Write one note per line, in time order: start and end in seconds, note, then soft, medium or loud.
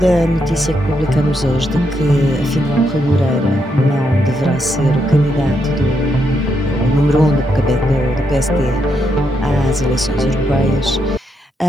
0.00 3.41 G1 medium
0.00 11.17 A#2 medium
0.00 11.17 G3 medium
0.00 11.17 A3 medium
0.00 11.17 D4 medium
0.00 11.17 A4 medium
0.07 0.17 A#2 medium
0.41 0.65 D3 loud
0.75 0.91 G2 medium
1.08 1.18 C3 loud
1.42 1.58 G2 medium
1.76 1.85 F3 medium
2.10 2.26 D3 medium
2.43 2.59 C3 medium
2.77 2.86 A#3 loud
3.10 3.27 G2 medium
3.44 11.17 G1 medium
3.44 3.60 G2 medium
3.78 3.87 C3 loud
4.11 4.28 G2 medium
4.45 4.55 F3 medium
4.79 4.95 D3 medium
5.12 5.22 D3 medium
5.46 5.62 G2 medium
5.80 5.90 G2 medium
6.14 6.38 C3 medium
6.47 6.72 G2 medium
6.81 6.91 A#2 medium
7.15 7.39 D3 loud
7.49 7.65 G2 medium
7.82 7.92 C3 loud
8.16 8.32 G2 medium
8.50 8.59 F3 medium
8.83 9.00 D3 medium
9.17 9.27 D3 loud
9.51 9.67 G2 medium
9.84 9.94 G2 medium
10.18 10.42 C3 medium
10.52 10.76 G2 medium
10.86 10.95 A#2 medium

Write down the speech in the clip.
da notícia que publicamos hoje de que, afinal, Rui Moreira não deverá ser o candidato do, do o número um do, do, do PSD às eleições europeias,